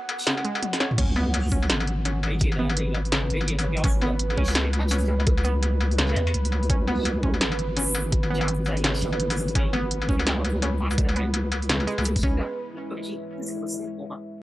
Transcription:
0.00 1.54 F#5 medium
0.09 closed hi-hat soft
0.09 struck metal medium
0.20 open hi-hat soft
0.27 0.44 C#3 loud
0.27 snare loud
0.27 closed hi-hat medium
0.37 struck metal medium
0.45 0.61 G#3 loud
0.45 closed hi-hat soft
0.55 struck metal medium
0.63 closed hi-hat medium
0.63 high tom medium
0.73 snare medium
0.73 open hi-hat medium
0.80 0.97 C#5 medium
0.80 snare medium
0.80 closed hi-hat soft
0.80 struck metal medium
0.91 mid tom medium
0.98 1.71 C#2 loud
0.98 1.15 C#4 medium
0.98 kick loud
0.98 closed hi-hat medium
0.98 crash medium
1.16 1.28 B3 loud
1.16 struck metal medium
1.34 closed hi-hat medium
1.34 struck metal medium
1.52 1.63 C#4 medium
1.52 kick medium
1.62 12.23 B4 medium
1.62 struck metal medium
1.69 3.29 G#1 loud
1.69 snare loud
1.69 closed hi-hat medium
1.80 struck metal medium
1.87 closed hi-hat soft
2.05 2.17 C#4 medium
2.05 closed hi-hat medium
2.05 struck metal medium
2.23 struck metal medium
2.41 kick loud
2.41 closed hi-hat medium
2.52 struck metal medium
2.59 2.71 B3 loud
2.70 struck metal medium
2.77 closed hi-hat medium
2.94 struck metal medium
3.05 open hi-hat soft
3.12 3.30 C#3 loud
3.12 snare loud
3.12 closed hi-hat medium
3.12 struck metal medium
3.30 4.36 G#1 medium
3.30 closed hi-hat soft
3.41 struck metal medium
3.48 closed hi-hat medium
3.59 open hi-hat medium
3.59 struck metal medium
3.77 open hi-hat soft
3.84 4.01 C#4 medium
3.84 kick loud
3.84 closed hi-hat medium
3.84 struck metal medium
4.01 4.14 B3 loud
4.01 struck metal medium
4.19 closed hi-hat medium
4.30 struck metal medium
4.37 6.15 C#2 medium
4.37 4.49 C#4 medium
4.37 kick medium
4.48 struck metal medium
4.55 snare loud
4.55 closed hi-hat medium
4.73 closed hi-hat soft
4.73 struck metal medium
4.91 5.03 C#4 medium
4.91 closed hi-hat medium
4.91 struck metal medium
5.20 struck metal medium
5.27 kick loud
5.27 closed hi-hat medium
5.38 struck metal medium
5.44 5.56 B3 loud
5.44 closed hi-hat soft
5.63 closed hi-hat medium
5.63 struck metal soft
5.81 struck metal medium
5.91 open hi-hat soft
5.98 6.15 C#3 loud
5.98 snare loud
5.98 closed hi-hat medium
6.09 struck metal soft
6.16 6.33 E2 medium
6.16 closed hi-hat soft
6.27 struck metal medium
6.34 6.69 C#2 loud
6.34 closed hi-hat medium
6.45 open hi-hat medium
6.52 struck metal medium
6.63 open hi-hat soft
6.70 7.43 C#2 loud
6.70 6.87 C#4 medium
6.70 kick loud
6.70 closed hi-hat medium
6.87 6.99 B3 loud
6.87 struck metal medium
7.05 closed hi-hat medium
7.05 struck metal medium
7.23 7.35 C#4 medium
7.23 kick medium
7.34 struck metal soft
7.41 9.01 G#1 loud
7.41 snare loud
7.41 closed hi-hat medium
7.52 struck metal medium
7.59 closed hi-hat soft
7.77 7.88 C#4 medium
7.77 closed hi-hat medium
7.77 struck metal soft
7.95 struck metal medium
8.12 kick loud
8.12 closed hi-hat medium
8.23 struck metal medium
8.30 8.42 B3 loud
8.41 struck metal medium
8.48 closed hi-hat medium
8.66 struck metal medium
8.77 open hi-hat soft
8.84 9.01 C#3 loud
8.84 snare loud
8.84 closed hi-hat medium
8.84 struck metal medium
9.02 10.08 G#1 medium
9.02 closed hi-hat soft
9.13 struck metal medium
9.20 closed hi-hat medium
9.30 open hi-hat medium
9.30 struck metal medium
9.48 open hi-hat soft
9.55 9.72 C#4 medium
9.55 kick loud
9.55 closed hi-hat medium
9.55 struck metal medium
9.73 9.85 B3 loud
9.73 struck metal medium
9.91 closed hi-hat medium
10.02 struck metal medium
10.09 11.86 C#2 medium
10.09 10.21 C#4 medium
10.09 kick medium
10.20 struck metal medium
10.27 snare loud
10.27 closed hi-hat medium
10.45 closed hi-hat soft
10.45 struck metal medium
10.62 10.74 C#4 medium
10.62 closed hi-hat medium
10.62 struck metal medium
10.91 struck metal medium
10.98 kick loud
10.98 closed hi-hat medium
11.09 struck metal medium
11.16 11.28 B3 loud
11.16 closed hi-hat soft
11.34 closed hi-hat medium
11.34 struck metal medium
11.52 closed hi-hat soft
11.52 struck metal medium
11.62 open hi-hat soft
11.69 11.87 C#3 loud
11.69 snare loud
11.69 closed hi-hat medium
11.80 struck metal medium
11.87 12.04 G#3 loud
11.87 closed hi-hat soft
11.98 12.23 C#2 medium
11.98 struck metal medium
12.05 closed hi-hat medium
12.16 kick medium
12.16 open hi-hat medium
12.23 12.40 C#2 loud
12.23 13.62 G#3 medium
12.23 12.40 C#4 loud
12.23 kick loud
12.30 13.62 E4 medium

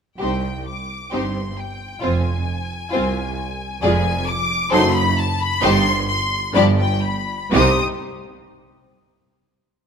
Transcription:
0.19 0.59 C2 soft
0.19 0.42 C4 soft
0.19 0.42 D#4 soft
0.19 0.41 G4 soft
0.19 0.42 C5 soft
0.19 0.64 G5 medium
0.66 1.11 D6 medium
1.11 1.51 G1 soft
1.11 1.50 G2 soft
1.11 1.33 C4 soft
1.11 1.33 D#4 soft
1.11 1.33 G4 soft
1.11 1.33 C5 soft
1.11 1.58 C6 medium
1.58 2.03 G5 medium
2.02 2.40 F1 medium
2.02 2.41 F2 medium
2.02 2.24 C4 soft
2.02 2.23 F4 soft
2.02 2.24 F4 soft
2.02 2.23 C5 soft
2.02 3.79 G#5 medium
2.92 3.31 C2 medium
2.92 3.14 C4 medium
2.92 3.14 F4 medium
2.92 3.13 C5 soft
3.82 4.20 F1 medium
3.82 4.20 F2 medium
3.82 4.03 G#3 medium
3.82 4.03 F4 medium
3.82 4.03 G#4 medium
3.82 4.03 D5 medium
3.82 4.26 G#5 loud
4.27 4.72 D6 loud
4.70 5.09 F#1 medium
4.70 5.09 F#2 medium
4.70 4.93 F#3 medium
4.70 4.92 D#4 medium
4.70 4.92 A4 medium
4.70 4.91 C5 medium
4.70 4.94 C6 loud
4.94 5.16 B5 loud
5.17 5.39 A5 loud
5.40 5.62 B5 loud
5.61 6.00 G1 medium
5.61 6.00 G2 medium
5.61 5.83 D#3 medium
5.61 5.83 D#4 medium
5.61 5.83 G4 medium
5.61 5.83 C5 medium
5.61 6.06 C6 loud
6.07 6.53 C6 loud
6.54 6.94 G1 medium
6.54 6.94 G2 medium
6.54 6.76 F3 medium
6.54 6.76 D4 medium
6.54 6.77 G4 medium
6.54 6.76 D5 medium
6.54 6.62 B5 loud
6.79 7.02 G5 medium
7.03 7.52 B5 medium
7.52 7.79 C2 medium
7.52 7.79 C3 medium
7.52 7.79 G3 medium
7.52 7.79 D#4 medium
7.52 7.80 G4 medium
7.52 7.80 C5 medium
7.52 7.80 D#6 loud

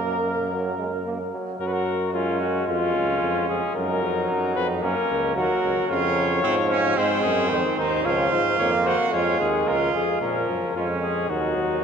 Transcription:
0.00 1.29 F#2 medium
0.00 0.49 A#3 medium
0.00 1.29 A#4 medium
0.52 0.78 F#3 medium
0.79 0.91 G#3 medium
1.06 1.18 A#3 medium
1.32 1.59 F#3 medium
1.59 2.64 F#2 medium
1.59 2.10 F#3 medium
1.59 2.10 F#4 medium
1.59 1.68 A#4 medium
1.67 1.75 B4 medium
1.73 2.13 A#4 medium
2.13 3.73 G#3 medium
2.13 2.67 C#4 medium
2.13 2.42 F4 medium
2.40 2.67 F#4 medium
2.67 2.97 F2 medium
2.67 3.74 C#4 medium
2.67 3.47 F4 medium
2.96 3.22 C#2 medium
3.22 3.49 F2 medium
3.49 3.62 F2 medium
3.49 3.75 G#4 medium
3.75 4.02 F#2 medium
3.75 4.80 F#3 medium
3.75 4.84 D#4 medium
3.75 4.54 A#4 medium
4.03 4.29 F2 medium
4.30 4.56 F#2 medium
4.55 4.83 F2 medium
4.55 4.67 B4 medium
4.81 4.95 F#2 medium
4.81 5.35 A#3 medium
4.81 5.36 C#4 medium
4.81 5.34 A#4 medium
5.10 5.36 C#2 medium
5.35 5.49 D#2 medium
5.35 5.89 F#3 medium
5.35 5.89 F#4 medium
5.35 5.87 A#4 medium
5.64 5.76 C#2 medium
5.88 6.42 F2 medium
5.88 6.44 C#3 medium
5.88 6.42 F4 medium
5.88 6.94 C#5 medium
6.43 6.96 G#2 medium
6.43 6.98 F3 medium
6.43 6.55 C4 medium
6.70 6.98 C#4 loud
6.97 7.24 G#2 medium
6.97 7.49 G#3 medium
6.97 7.78 C4 loud
6.97 7.21 C5 medium
7.22 7.51 F#2 medium
7.22 7.51 G#4 medium
7.50 7.63 F2 medium
7.50 8.03 D#3 medium
7.50 7.76 C5 medium
7.76 8.05 D#2 medium
7.76 8.07 D#4 medium
7.76 8.03 C5 medium
8.04 8.31 C#2 medium
8.04 8.39 F3 medium
8.04 8.88 F4 loud
8.04 8.34 C#5 medium
8.32 8.58 G#2 medium
8.32 8.58 C5 medium
8.58 8.94 F2 medium
8.58 9.15 A#3 medium
8.58 8.71 C#5 medium
8.85 9.13 F#4 loud
8.85 8.97 C5 medium
9.12 9.38 F2 medium
9.12 10.20 G#3 medium
9.12 9.48 F4 medium
9.12 9.39 C#5 medium
9.40 9.67 D#2 medium
9.40 9.69 G#4 medium
9.67 9.94 C#2 medium
9.67 10.18 F4 loud
9.67 9.94 A#4 medium
9.94 10.21 F2 medium
9.94 10.21 G#4 medium
10.21 10.47 A#2 medium
10.21 10.72 F3 medium
10.21 10.72 C#4 medium
10.21 10.72 A#4 medium
10.48 10.60 F#2 medium
10.75 11.28 F2 medium
10.75 11.32 G#3 medium
10.75 11.29 C#4 medium
10.75 10.88 F4 medium
11.03 11.31 G#4 medium
11.29 11.55 D#2 medium
11.29 11.84 F#3 medium
11.29 11.84 D#4 medium
11.29 11.84 F#4 medium
11.56 11.84 D#2 medium

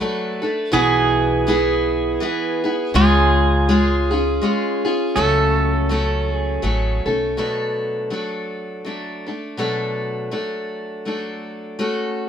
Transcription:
0.00 0.42 F#3 medium
0.00 0.43 A3 medium
0.00 0.41 D4 medium
0.00 0.41 A4 medium
0.00 0.81 B4 loud
0.42 0.72 A3 soft
0.42 0.73 D4 soft
0.42 0.73 A4 soft
0.72 2.17 B1 medium
0.72 1.46 B2 medium
0.72 1.45 E3 medium
0.72 1.46 B3 medium
0.72 1.47 E4 medium
0.72 1.49 G#4 loud
1.47 2.19 E3 medium
1.47 2.20 B3 medium
1.47 2.21 E4 medium
1.47 2.22 G#4 medium
2.20 2.63 E3 medium
2.20 2.64 B3 medium
2.20 2.64 E4 medium
2.20 2.63 G#4 medium
2.64 2.95 B3 soft
2.64 2.95 E4 soft
2.64 2.95 G#4 soft
2.94 4.38 C#2 loud
2.94 3.68 C#3 medium
2.94 3.68 G#3 medium
2.94 3.69 C#4 loud
2.94 3.69 F4 medium
2.94 3.69 G#4 loud
3.69 4.11 G#3 medium
3.69 4.11 C#4 medium
3.69 4.11 F4 medium
3.69 4.09 G#4 medium
4.11 4.41 C#4 soft
4.11 4.42 F4 medium
4.11 4.42 G#4 medium
4.42 4.84 G#3 medium
4.42 4.85 C#4 medium
4.42 4.84 F4 medium
4.42 4.84 G#4 medium
4.85 5.16 C#4 soft
4.85 5.16 F4 soft
4.85 5.16 G#4 medium
5.16 6.59 C#2 medium
5.16 5.89 C#3 medium
5.16 5.88 F#3 medium
5.16 5.89 A3 medium
5.16 5.90 C#4 medium
5.16 5.90 A4 medium
5.89 6.61 F#3 medium
5.89 6.62 A3 medium
5.89 6.62 C#4 medium
5.89 6.63 A4 medium
6.35 7.02 G#4 medium
6.62 7.02 A1 medium
6.62 7.05 F#3 medium
6.62 7.05 A3 medium
6.62 7.06 C#4 medium
6.62 7.04 A4 medium
7.06 7.34 B1 medium
7.06 7.37 A3 soft
7.06 7.37 C#4 soft
7.06 7.37 A4 soft
7.37 8.11 B2 medium
7.37 8.10 F#3 medium
7.37 8.11 A3 medium
7.37 8.11 D4 medium
7.37 8.13 A4 medium
8.10 8.84 F#3 soft
8.10 8.86 A3 soft
8.10 8.85 D4 soft
8.10 8.87 A4 medium
8.85 9.27 F#3 soft
8.85 9.28 A3 soft
8.85 9.27 D4 soft
8.85 9.25 A4 soft
9.27 9.58 A3 soft
9.27 9.58 D4 soft
9.27 9.58 A4 soft
9.57 10.32 B2 medium
9.57 10.31 F#3 medium
9.57 10.31 A3 medium
9.57 10.31 D4 medium
9.57 10.33 A4 medium
10.31 11.05 F#3 soft
10.31 11.06 A3 medium
10.31 11.06 D4 soft
10.31 11.07 A4 medium
11.05 11.78 F#3 soft
11.05 11.79 A3 soft
11.05 11.79 D4 soft
11.05 11.80 A4 soft
11.79 12.29 A3 medium
11.79 12.29 C#4 medium
11.79 12.29 F#4 medium
11.79 12.29 A4 medium

